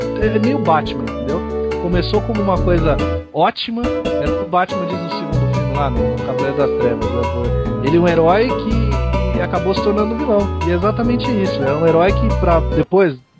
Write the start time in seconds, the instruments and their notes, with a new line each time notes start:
Already playing: upright bass A1, violin section E4, nylon-string guitar B4
0.00 steel-string acoustic guitar E3 A3 C#4 E4, cuban tres A4, high timbale, maracas
0.21 upright bass A2, steel-string acoustic guitar A3 C#4 E4, violin section F#4, nylon-string guitar A4, cuban tres C#5, maracas
0.43 violin section E4, nylon-string guitar G#4, muted steel-string acoustic guitar stroke, high timbale, claves, maracas
0.64 cuban tres A3, steel-string acoustic guitar A3 C#4 E4, high timbale, maracas
0.85 upright bass D2, steel-string acoustic guitar E3 A3 C#4 E4, maracas
1.07 cuban tres D5, high timbale, claves, maracas
1.28 steel-string acoustic guitar D3 A3 D4 F#4, cuban tres D4, violin section F#4, nylon-string guitar A4, maracas
1.49 steel-string acoustic guitar A3 D4 F#4, maracas
1.71 steel-string acoustic guitar D3 A3 D4 F#4, cuban tres A4, high timbale, claves, maracas
1.92 upright bass A1, steel-string acoustic guitar A3 D4 F#4, cuban tres F#4, maracas
2.13 violin section A4, nylon-string guitar D5, muted steel-string acoustic guitar stroke, high timbale, maracas
2.34 steel-string acoustic guitar A3 D4 F#4, cuban tres D4, violin section A4, nylon-string guitar C#5, high timbale, claves, maracas
2.55 upright bass E1, steel-string acoustic guitar D3 A3 D4 F#4, maracas
2.77 cuban tres G#4, violin section B4, nylon-string guitar D5, high timbale, maracas
2.98 upright bass E2, steel-string acoustic guitar B3 D4 E4, violin section E4 G#4 B4, cuban tres B4 D5 E5, nylon-string guitar B4 D5 E5, high timbale, claves, maracas
3.83 upright bass E2, steel-string acoustic guitar B3 D4 E4, violin section E4 G#4 B4, cuban tres B4 D5 E5, nylon-string guitar B4 D5 E5, high timbale, claves, maracas
4.04 upright bass E2, steel-string acoustic guitar B3 D4 E4, violin section E4 G#4 B4, cuban tres B4 D5 E5, nylon-string guitar B4 D5 E5, high timbale, claves, maracas
4.25 upright bass E2, steel-string acoustic guitar B3 D4 E4, violin section E4 G#4 B4, cuban tres B4 D5 E5, nylon-string guitar B4 D5 E5, high timbale, claves, maracas
4.68 steel-string acoustic guitar E3 G#3 C#4 E4, cuban tres C#4, violin section A4, nylon-string guitar C#5, low agogo, maracas
4.89 steel-string acoustic guitar G#3 C#4 E4, violin section C#5, nylon-string guitar E5, low agogo, maracas
5.10 steel-string acoustic guitar E3 G#3 C#4 E4, cuban tres G#4, low agogo, claves, maracas
5.32 upright bass B1, steel-string acoustic guitar G#3 C#4 E4, violin section A4, nylon-string guitar C#5, maracas
5.53 cuban tres D4, violin section B4, nylon-string guitar D5, muted steel-string acoustic guitar stroke, low agogo, maracas
5.74 steel-string acoustic guitar A3 B3 F#4, cuban tres A4, low agogo, claves, maracas
5.95 upright bass D2, steel-string acoustic guitar B2 D3 A3 B3 F#4, violin section F#4, nylon-string guitar B4, low timbale, maracas
6.17 cuban tres F#4, violin section G#4, nylon-string guitar B4, low agogo, maracas
6.38 steel-string acoustic guitar D3 A3 C#4 F#4, violin section F#4, nylon-string guitar A4, low agogo, claves, maracas
6.60 steel-string acoustic guitar A3 C#4 F#4, cuban tres D4, maracas
6.80 steel-string acoustic guitar D3 A3 C#4 F#4, violin section F#4, nylon-string guitar B4, low agogo, maracas
7.01 upright bass E2, steel-string acoustic guitar A3 C#4 F#4, cuban tres G#4, violin section G#4, nylon-string guitar C#5, low agogo, maracas
7.23 cuban tres E4, muted steel-string acoustic guitar stroke, low agogo, claves, maracas
7.43 upright bass B1, steel-string acoustic guitar G#3 B3 E4, violin section F#4, cuban tres G#4, low agogo, maracas
7.49 nylon-string guitar B4
7.65 upright bass A1, steel-string acoustic guitar B2 D3 G#3 B3 E4, low timbale, maracas
7.86 cuban tres C#5, low agogo, claves, maracas
8.07 steel-string acoustic guitar E3 G#3 C#4 E4, cuban tres C#4, violin section G#4, nylon-string guitar B4, low agogo, maracas
8.28 steel-string acoustic guitar G#3 C#4 E4, violin section F#4, nylon-string guitar A4, low agogo, maracas
8.49 steel-string acoustic guitar E3 G#3 C#4 E4, cuban tres G#4, violin section A4, nylon-string guitar C#5, low agogo, claves, maracas
8.70 upright bass B1, steel-string acoustic guitar G#3 C#4 E4, violin section C#5, nylon-string guitar E5, maracas
8.91 cuban tres D4, violin section B4, nylon-string guitar E5, muted steel-string acoustic guitar stroke, low agogo, maracas
9.12 steel-string acoustic guitar A3 B3 F#4, cuban tres A4, violin section B4, nylon-string guitar D5, low agogo, claves, maracas
9.33 upright bass D2, steel-string acoustic guitar B2 D3 A3 B3 F#4, low timbale, maracas
9.55 cuban tres F#4, violin section B4, nylon-string guitar D5, low agogo, maracas
9.76 steel-string acoustic guitar D3 A3 C#4 F#4, violin section A4, nylon-string guitar C#5, low agogo, claves, maracas
9.97 steel-string acoustic guitar A3 C#4 F#4, cuban tres D4, violin section A4, nylon-string guitar D5, maracas
10.18 steel-string acoustic guitar D3 A3 C#4 F#4, low agogo, maracas
10.39 upright bass E2, steel-string acoustic guitar A3 C#4 F#4, cuban tres G#4, low agogo, maracas
10.60 cuban tres E4, muted steel-string acoustic guitar stroke, low agogo, claves, maracas
10.81 upright bass B1, steel-string acoustic guitar G#3 B3 E4, cuban tres G#4, low agogo, maracas
11.02 upright bass A1, steel-string acoustic guitar B2 D3 G#3 B3 E4, maracas
11.24 cuban tres C#5, low agogo, claves, maracas
11.44 steel-string acoustic guitar E3 G#3 C#4 E4, cuban tres C#4, violin section A4, nylon-string guitar C#5, low agogo, maracas
11.59 violin section D5, nylon-string guitar F#5
11.65 steel-string acoustic guitar G#3 C#4 E4, violin section C#5, nylon-string guitar E5, low agogo, maracas
11.86 steel-string acoustic guitar E3 G#3 C#4 E4, cuban tres G#4, low agogo, claves, maracas
12.07 upright bass B1, steel-string acoustic guitar G#3 C#4 E4, violin section A4, nylon-string guitar C#5, maracas
12.29 cuban tres D4, violin section B4, nylon-string guitar D5, muted steel-string acoustic guitar stroke, low agogo, maracas
12.50 steel-string acoustic guitar A3 B3 F#4, cuban tres A4, low agogo, claves, maracas
12.70 upright bass D2, steel-string acoustic guitar B2 D3 A3 B3 F#4, violin section F#4, nylon-string guitar B4, maracas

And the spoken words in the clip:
é meio Batman, entendeu? Começou como uma coisa ótima. É como o Batman diz no segundo filme lá, no, no Cavaleiro das Trevas. É, ele é um herói que acabou se tornando um vilão. E é exatamente isso. É um herói que, pra depois,